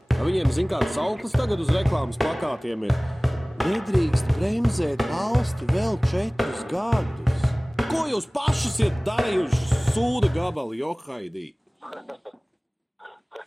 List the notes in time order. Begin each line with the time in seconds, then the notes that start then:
0.11 cajon bass
0.45 cajon bass
0.81 cajon slap
1.17 cajon slap
1.34 cajon bass
1.51 cajon slap
1.69 cajon bass
1.86 cajon bass
2.21 cajon slap
2.90 cajon bass
3.24 cajon bass
3.60 cajon slap
3.94 cajon bass
4.13 cajon bass
4.29 cajon bass, cajon slap
4.49 cajon slap
4.65 cajon bass
5.00 cajon slap
5.35 cajon bass
5.69 cajon bass
6.03 cajon bass
6.39 cajon slap
6.75 cajon slap
6.92 cajon bass
7.09 cajon slap
7.27 cajon bass
7.44 cajon bass
7.79 cajon slap
8.48 cajon bass
8.82 cajon bass
9.18 cajon slap
9.52 cajon bass
9.72 cajon bass
9.87 cajon bass, cajon slap
10.23 cajon bass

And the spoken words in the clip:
A viņiem zina, kāds sauklis tagad uz reklāmas plakātiem ir. Nedrīkst bremzēt valsti vēl četrus gadus. Ko jūs paši esat darījuši sūda gabalu, Johaidī?